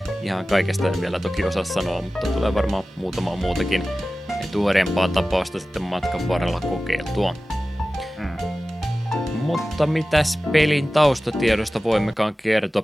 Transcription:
0.05 upright bass A2, upright piano C#5, kick, ride
0.37 upright piano E4
0.49 upright bass G2, upright piano G4, kick, hi-hat pedal, ride
0.79 upright piano C#3 A3 C4 G4 A#4, ride
0.93 upright bass F2, kick, hi-hat pedal, ride
0.97 upright piano A4
1.22 upright piano C5, ride
1.37 upright bass E2, kick, ride
1.42 upright piano C#5
1.70 upright piano C5
1.80 upright bass A1, kick, hi-hat pedal, ride
1.85 upright piano D5
2.15 upright piano D#5
2.24 upright bass C2, upright piano C#3 A3 C4 G4, kick, hi-hat pedal, ride
2.31 upright piano E5
2.54 upright piano C#5, kick
2.68 upright bass D2, kick, ride
3.12 upright bass A#1, kick, snare, hi-hat pedal, ride
3.27 upright bass A1
3.40 upright bass F1, upright piano F5, kick, ride
3.55 upright bass C2, upright piano D3 A3 C4 F4, kick, hi-hat pedal, ride
3.84 upright piano D5, ride
3.99 upright bass D2, upright piano C5, kick, ride
4.28 upright piano F5, snare
4.42 upright bass E2, kick, hi-hat pedal, ride
4.72 ride
4.86 upright bass F2, upright piano D3 A3 C4 F4, kick, hi-hat pedal, ride
5.15 upright piano F4 A4 D5, kick, ride
5.30 upright bass D2, kick, ride
5.74 upright bass C2, kick, hi-hat pedal, ride
6.03 upright piano A4 C5 F5, kick, crash
6.18 upright bass A#1, upright piano D3 A3 C4 F4, hi-hat pedal
6.48 snare, ride
6.62 upright bass A1, upright piano D3 A3 C4 F4 A4 C5 F5, kick, ride
7.06 upright bass B1, upright piano C5 G5, kick, hi-hat pedal, ride
7.35 muted upright bass stroke, ride
7.50 upright bass C2, upright piano A5, kick, hi-hat pedal, ride
7.80 upright piano A5, kick
7.94 upright bass D2, upright piano C5 G5, kick, ride
8.24 kick
8.38 upright bass F2, upright piano F5, kick, hi-hat pedal, ride
8.42 upright piano A4 C5
8.69 ride
8.82 upright bass A#2, upright piano G5, kick, hi-hat pedal, ride
9.06 upright piano G5
9.11 upright piano D3 A3 C4 F4 F5 A5, ride
9.16 upright piano C5
9.26 upright bass A2, kick, ride
9.54 upright piano F5 A5 C6, snare
9.71 upright bass E2, kick, hi-hat pedal, ride
10.01 ride
10.15 upright bass F2, kick, ride
10.44 upright piano D3 G3 A#3 F4 A#4 E5
10.60 upright bass G2, kick, ride
10.88 muted upright bass stroke
11.04 upright bass C2, kick, hi-hat pedal, ride
11.31 upright piano D3 G3 A#3 F4 A#4 D5 G5, ride
11.47 upright bass D2, kick, hi-hat pedal, ride
11.76 ride
11.91 upright bass A#1, upright piano A#4 D5 G5, kick, ride

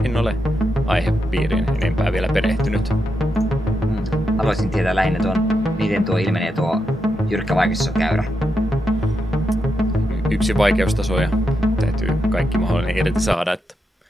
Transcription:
Already playing: sub bass A1
0.15 analog synth bass A2
0.45 analog synth bass D#3
0.61 analog synth bass A3
0.76 analog synth bass C#3
0.92 analog synth bass A2
1.06 analog synth bass A2
1.37 analog synth bass D#3
1.52 analog synth bass A3
1.68 analog synth bass C#3
1.83 analog synth bass A2
1.98 analog synth bass A2
2.29 analog synth bass D#3
2.44 analog synth bass A3
2.59 analog synth bass C#3
2.75 analog synth bass A2
2.90 analog synth bass A2
3.21 analog synth bass D#3
3.36 analog synth bass A3
3.51 analog synth bass C#3
3.66 analog synth bass A2
3.82 analog synth bass A2
4.12 analog synth bass D#3
4.28 analog synth bass A3
4.43 analog synth bass C#3
4.58 analog synth bass A2
4.74 analog synth bass A2
5.04 analog synth bass D#3
5.20 analog synth bass A3
5.35 analog synth bass A3
5.50 analog synth bass A3
5.65 analog synth bass E3
5.81 analog synth bass E3
5.96 analog synth bass G#3
6.11 analog synth bass A2
6.27 sub bass A1, analog synth bass A2
6.58 analog synth bass D#3
6.73 analog synth bass A3
6.88 analog synth bass C#3
7.04 analog synth bass A3
7.19 analog synth bass A2
7.49 analog synth bass D#3
7.65 analog synth bass A3
7.80 analog synth bass C#3
7.95 analog synth bass A3
8.11 analog synth bass A2
8.41 analog synth bass D#3
8.57 analog synth bass A3
8.72 analog synth bass C#3
8.87 analog synth bass A3
9.03 analog synth bass A2
9.33 analog synth bass D#3
9.48 analog synth bass A3
9.64 analog synth bass C#3
9.79 analog synth bass A3
9.94 analog synth bass A2
10.25 analog synth bass D#3
10.40 analog synth bass A3
10.55 analog synth bass C#3
10.71 analog synth bass A3
10.86 analog synth bass A2
11.17 analog synth bass D#3
11.32 analog synth bass A3
11.47 analog synth bass C#3
11.63 analog synth bass A3
11.78 analog synth bass A2
12.09 analog synth bass D#3
12.24 analog synth bass A3
12.39 analog synth bass C#3
12.54 analog synth bass A3
12.69 analog synth bass A2
13.00 analog synth bass D#3
13.16 analog synth bass A3

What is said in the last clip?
En ole aihepiiriin enempää vielä perehtynyt. Mm. Haluaisin tietää lähinnä tuon, miten tuo ilmenee tuo jyrkkä vaikeusasokäyrä. Y- yksi vaikeustaso ja täytyy kaikki mahdollinen irti saada, että